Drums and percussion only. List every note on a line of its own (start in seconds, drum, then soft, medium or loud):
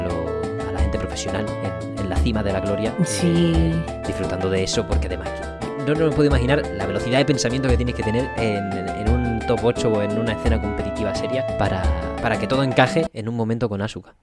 0.10 pandeiro medium
0.10 tamborim medium
0.10 maracas medium
0.10 surdo medium
0.27 pandeiro soft
0.27 maracas soft
0.43 pandeiro medium
0.43 tamborim medium
0.43 maracas medium
0.60 pandeiro medium
0.60 tamborim medium
0.60 maracas medium
0.60 surdo soft
0.78 pandeiro medium
0.78 tamborim medium
0.78 maracas medium
0.78 surdo medium
0.96 pandeiro soft
0.96 maracas soft
1.12 pandeiro medium
1.12 tamborim medium
1.28 pandeiro medium
1.28 tamborim medium
1.28 maracas medium
1.28 surdo soft
1.47 pandeiro medium
1.47 maracas medium
1.47 surdo medium
1.65 pandeiro soft
1.65 tamborim medium
1.65 maracas soft
1.81 pandeiro medium
1.81 maracas medium
1.97 pandeiro medium
1.97 maracas medium
1.97 surdo soft
2.16 pandeiro medium
2.16 tamborim medium
2.16 maracas loud
2.16 surdo loud
2.34 pandeiro soft
2.34 maracas soft
2.49 pandeiro medium
2.49 tamborim medium
2.49 maracas medium
2.66 pandeiro medium
2.66 maracas medium
2.66 surdo soft
2.85 pandeiro medium
2.85 tamborim medium
2.85 maracas medium
2.85 surdo medium
3.04 pandeiro soft
3.04 maracas soft
3.19 pandeiro medium
3.19 tamborim medium
3.19 maracas medium
3.35 pandeiro medium
3.35 tamborim medium
3.35 maracas medium
3.35 surdo soft
3.54 pandeiro medium
3.54 tamborim medium
3.54 maracas medium
3.54 surdo loud
3.72 pandeiro soft
3.72 maracas soft
3.88 pandeiro medium
3.88 tamborim medium
3.88 maracas medium
4.04 pandeiro medium
4.04 tamborim medium
4.04 maracas medium
4.04 surdo soft
4.23 pandeiro medium
4.23 maracas medium
4.23 surdo medium
4.41 pandeiro soft
4.41 tamborim medium
4.41 maracas soft
4.57 pandeiro medium
4.57 maracas medium
4.73 pandeiro medium
4.73 maracas medium
4.73 surdo soft
4.92 pandeiro loud
4.92 tamborim medium
4.92 maracas medium
4.92 surdo loud
5.10 pandeiro soft
5.10 maracas soft
5.26 pandeiro medium
5.26 tamborim medium
5.26 maracas medium
5.43 pandeiro medium
5.43 maracas medium
5.43 surdo soft
5.62 pandeiro medium
5.62 tamborim medium
5.62 maracas medium
5.62 surdo medium
5.79 pandeiro soft
5.79 maracas soft
5.95 pandeiro medium
5.95 tamborim medium
5.95 surdo soft
6.12 pandeiro medium
6.12 tamborim medium
6.12 maracas medium
6.12 surdo soft
6.31 pandeiro medium
6.31 tamborim medium
6.31 maracas medium
6.31 surdo loud
6.48 pandeiro soft
6.48 maracas soft
6.64 pandeiro medium
6.64 tamborim medium
6.64 maracas medium
6.80 pandeiro medium
6.80 tamborim medium
6.80 maracas medium
6.80 surdo soft
6.99 pandeiro medium
6.99 maracas medium
6.99 surdo medium
7.17 pandeiro soft
7.17 tamborim medium
7.17 maracas soft
7.34 pandeiro medium
7.34 maracas medium
7.50 pandeiro medium
7.50 maracas medium
7.50 surdo soft
7.69 pandeiro medium
7.69 tamborim medium
7.69 maracas loud
7.69 surdo loud
7.87 pandeiro soft
7.87 maracas soft
8.02 pandeiro medium
8.02 tamborim medium
8.02 maracas medium
8.19 pandeiro medium
8.19 maracas medium
8.19 surdo soft
8.38 pandeiro medium
8.38 tamborim medium
8.38 maracas medium
8.38 surdo medium
8.55 pandeiro soft
8.55 maracas soft
8.71 pandeiro medium
8.71 tamborim medium
8.88 pandeiro medium
8.88 tamborim medium
8.88 maracas medium
8.88 surdo soft
9.06 pandeiro medium
9.06 tamborim medium
9.06 maracas medium
9.06 surdo loud
9.25 pandeiro soft
9.25 maracas soft
9.41 pandeiro medium
9.41 tamborim medium
9.41 maracas medium
9.58 pandeiro medium
9.58 tamborim medium
9.58 maracas medium
9.58 surdo soft
9.76 pandeiro medium
9.76 maracas medium
9.76 surdo medium
9.94 pandeiro soft
9.94 tamborim medium
9.94 maracas soft
10.10 pandeiro medium
10.10 maracas medium
10.27 pandeiro medium
10.27 maracas medium
10.27 surdo soft
10.46 pandeiro medium
10.46 tamborim medium
10.46 maracas medium
10.46 surdo loud
10.64 pandeiro soft
10.64 maracas soft
10.79 pandeiro medium
10.79 tamborim medium
10.96 pandeiro medium
10.96 maracas medium
10.96 surdo soft
11.15 pandeiro medium
11.15 tamborim medium
11.15 maracas medium
11.15 surdo medium
11.33 pandeiro soft
11.33 maracas soft
11.48 pandeiro medium
11.48 tamborim medium
11.48 surdo soft
11.65 pandeiro medium
11.65 tamborim medium
11.65 maracas medium
11.65 surdo soft
11.84 pandeiro medium
11.84 tamborim medium
11.84 maracas medium
11.84 surdo loud
12.02 pandeiro soft
12.02 maracas soft
12.18 pandeiro medium
12.18 tamborim medium
12.34 pandeiro medium
12.34 tamborim medium
12.34 maracas medium
12.34 surdo soft
12.53 pandeiro medium
12.53 maracas medium
12.53 surdo medium
12.71 pandeiro soft
12.71 tamborim medium
12.71 maracas soft
12.86 pandeiro medium
12.86 tamborim loud
12.86 maracas medium
12.99 pandeiro medium
12.99 tamborim medium
12.99 maracas medium
12.99 surdo soft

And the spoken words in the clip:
lo- a la gente profesional en, en la cima de la gloria. eh, Sí. disfrutando de eso, porque además que yo no, no me puedo imaginar la velocidad de pensamiento que tienes que tener en, en- en un top 8 o en una escena competitiva seria para, para que todo encaje en un momento con Asuka.